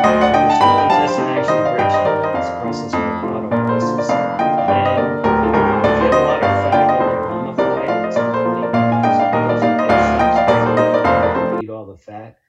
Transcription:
0.03 D2 F#3 C5 D#5
0.21 D5 F#5
0.32 D3 A3 D4 D#5 G5
0.50 F#5 A5
0.60 G2 B3 G5 B5
0.78 D#5 G5
0.89 F3 G3 D4 F5 A5
1.07 G4 C5
1.18 C3 D#4
1.36 A#4 D5
1.48 D#3 G3 D#4 C5 D#5
1.65 D5 F5
1.78 G2 D#5 G5
1.94 C5 D#5
2.05 D#3 G3 D#4 A#4 D5
2.23 C5 D#5
2.34 F2 D5 F5
2.64 D3 A#3 F4
2.93 F2 A3
3.22 C3 A3 F4
3.51 A#1 A#2 A#4 D5
3.69 A4 C5
3.81 D3 A#3 F4
3.98 A#4 D5
4.09 F1 F2 D5 F5
4.39 D3 A#3 F4 D#5 G5
4.58 D5 F5
4.67 G1 G2 D5 G5
4.85 C5 D#5
4.96 D3 A#3 G4 A#4 D5
5.24 D1 D2 G4 A#4
5.43 F4 A4
5.53 C#1 C#2 G4 A#4
5.72 A4 C5
5.83 D1 D2 A4 D5
6.01 A4 C5
6.11 D3 C4 F#4 C5 D#5
6.30 A#4 D5
6.42 G1 G2 D5 F5
6.72 D3 A#3 F4 D5 G5
6.89 C5 D#5
7.00 F1 F2 A4 C5
7.28 F3 A3 F4
7.58 C2 C3 A#4 D5
7.77 C5 D#5
7.87 F3 A3 F4 D5 F5
8.04 C5 D#5
8.16 A#1 A#2 A#4 D5
8.34 A4 C5
8.44 F3 A#3 F4
8.62 A#4 D5
8.73 A#1 A#2 D5 F5
8.92 F5 G#5
9.03 G#3 A#3 D4 D#5 G5
9.19 D5 F5
9.32 D#1 D#2 A#4 D#5
9.49 A#4 D5
9.61 G3 A#3 D#4 D5 F5
9.79 C5 D#5
9.89 D1 D2 D5 F5
10.19 F3 A#3 F4 D#5 G5
10.36 D5 F5
10.47 D#1 D#2 A#4 D5
10.66 A4 C5
10.77 G3 A#3 D#4 C5 D#5
10.94 A#4 D5
11.04 F1 F2 C5 F5
11.23 A#4 D5
11.35 F3 A3 C4 A4 C5
11.52 F4 A4

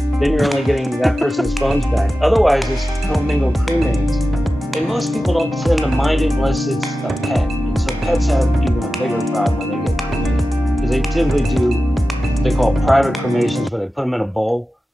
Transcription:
Already playing: C2 A#3 C4 D4 G4 C5
0.00 shaker
0.13 C4, shaker
0.25 F1, closed hi-hat
0.39 A#3, closed hi-hat, frame drum, shaker
0.52 finger snap, closed hi-hat, shaker
0.65 G4, kick, shaker
0.78 closed hi-hat
0.85 closed hi-hat
0.92 D4, closed hi-hat, shaker
1.04 kick, closed hi-hat, shaker
1.18 claves, shaker
1.30 C5, closed hi-hat
1.44 D#1, closed hi-hat, shaker
1.57 G4, finger snap, closed hi-hat, shaker
1.70 frame drum, claves, shaker
1.83 C2 C4, closed hi-hat
1.97 closed hi-hat, frame drum, shaker
2.09 C5, kick, closed hi-hat, shaker
2.24 shaker
2.35 F1 C5, kick, closed hi-hat
2.50 closed hi-hat, shaker
2.62 D#4, finger snap, closed hi-hat, shaker
2.77 shaker
2.88 G4, closed hi-hat
2.95 closed hi-hat
3.02 G3, closed hi-hat, claves, shaker
3.14 C2 C3 D#3 A#3 C4, kick, closed hi-hat, shaker
3.29 claves, shaker
3.55 A#1 G3, kick, closed hi-hat, shaker
3.68 finger snap, closed hi-hat, shaker
3.81 D4, frame drum, claves, shaker
3.94 G1, closed hi-hat
4.08 C5, closed hi-hat, shaker
4.21 closed hi-hat, shaker
4.33 A#3, frame drum, shaker
4.46 C2, kick, closed hi-hat
4.61 G3, closed hi-hat, shaker
4.73 finger snap, shaker
4.87 D4, shaker
5.00 closed hi-hat
5.07 closed hi-hat
5.13 C5, closed hi-hat, shaker
5.25 kick, closed hi-hat, shaker
5.40 claves, shaker
5.52 C4
5.65 A#1, kick, closed hi-hat, shaker
5.78 G4, finger snap, closed hi-hat, shaker
5.92 frame drum, claves, shaker
6.04 G1 D4, closed hi-hat
6.18 closed hi-hat, shaker
6.30 G4, closed hi-hat, shaker
6.46 shaker
6.57 G4, closed hi-hat
6.71 closed hi-hat, shaker
6.83 G4, finger snap, shaker
6.98 shaker
7.09 D4, closed hi-hat, frame drum
7.17 closed hi-hat
7.23 closed hi-hat, frame drum, claves, shaker
7.35 F1 D#3 C4 F4, kick, closed hi-hat, shaker
7.50 claves, shaker
7.76 D#1 G3, kick, closed hi-hat, shaker
7.89 finger snap, closed hi-hat, shaker
8.02 D4, frame drum, claves, shaker
8.15 C2, closed hi-hat
8.29 C5, closed hi-hat, shaker
8.41 closed hi-hat, shaker
8.54 A#3, frame drum, shaker
8.67 F1, kick, closed hi-hat
8.81 G3, closed hi-hat, shaker
8.94 finger snap, shaker
9.08 D4, shaker
9.20 closed hi-hat
9.27 closed hi-hat
9.34 C5, closed hi-hat, shaker
9.46 kick, closed hi-hat, shaker
9.61 claves, shaker
9.73 C4
9.86 D#1, kick, closed hi-hat, shaker
9.99 G4, finger snap, closed hi-hat, shaker
10.12 frame drum, claves, shaker
10.25 C2 D4, closed hi-hat
10.39 kick, closed hi-hat, shaker
10.51 G4, closed hi-hat, shaker
10.67 shaker
10.78 F1 G4, closed hi-hat
10.92 closed hi-hat, shaker
11.04 G4, finger snap, shaker
11.19 shaker
11.29 D4, closed hi-hat, frame drum
11.38 closed hi-hat
11.44 closed hi-hat, frame drum, claves, shaker
11.56 C2 C3 D#3 C4, kick, closed hi-hat, shaker
11.71 claves, shaker
11.97 A#1 G3, kick, closed hi-hat, shaker
12.10 finger snap, closed hi-hat, shaker
12.23 D4, frame drum, claves, shaker
12.35 G1, closed hi-hat
12.50 C5, closed hi-hat, shaker
12.63 closed hi-hat, shaker
12.76 A#3, frame drum, shaker
12.88 C2, kick, closed hi-hat
13.03 G3, closed hi-hat, shaker
13.15 finger snap, shaker
13.29 D4, shaker
13.41 closed hi-hat
13.48 closed hi-hat
13.55 C5, closed hi-hat, shaker
13.67 C4, kick

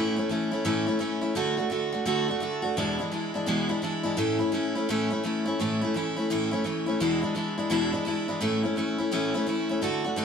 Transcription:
Already playing: A2 E3 A3 C#4 E4
0.16 A3 C#4 E4
0.29 E3 A3 C#4 E4
0.51 A3 C#4 E4
0.65 A2 E3 A3 C#4 E4
0.86 A3 C#4 E4
0.99 E3 A3 C#4 E4
1.21 A3 C#4 E4
1.35 D3 A3 D4 F#4
1.57 A3 D4 F#4
1.70 D3 A3 D4 F#4
1.92 A3 D4 F#4
2.06 D3 A3 D4 F#4
2.28 A3 D4 F#4
2.40 D3 A3 D4 F#4
2.62 A3 D4 F#4
2.77 E2 B2 E3 G#3 D4 E4
2.99 E3 G#3 D4 E4
3.12 E3 G#3 D4 E4
3.34 E3 G#3 D4 E4
3.46 E2 B2 E3 G#3 D4 E4
3.69 E3 G#3 D4 E4
3.82 E3 G#3 D4 E4
4.03 E3 G#3 D4 E4
4.17 A2 E3 A3 C#4 E4
4.39 A3 C#4 E4
4.52 E3 A3 C#4 E4
4.75 A3 C#4 E4
4.89 A2 E3 A3 C#4 E4
5.11 A3 C#4 E4
5.24 E3 A3 C#4 E4
5.45 A3 C#4 E4
5.60 A2 E3 A3 C#4 E4
5.81 A3 C#4 E4
5.94 E3 A3 C#4 E4
6.16 A3 C#4 E4
6.30 A2 E3 A3 C#4 E4
6.51 A3 C#4 E4
6.64 E3 A3 C#4 E4
6.86 A3 C#4 E4
7.00 E2 B2 E3 G#3 D4 E4
7.22 E3 G#3 D4 E4
7.35 E3 G#3 D4 E4
7.58 E3 G#3 D4 E4
7.70 E2 B2 E3 G#3 D4 E4
7.92 E3 G#3 D4 E4
8.05 E3 G#3 D4 E4
8.28 E3 G#3 D4 E4
8.41 A2 E3 A3 C#4 E4
8.63 A3 C#4 E4
8.76 E3 A3 C#4 E4
8.98 A3 C#4 E4
9.12 A2 E3 A3 C#4 E4
9.34 A3 C#4 E4
9.46 E3 A3 C#4 E4
9.69 A3 C#4 E4
9.82 D3 A3 D4 F#4
10.04 A3 D4 F#4
10.16 D3 A3 D4 F#4

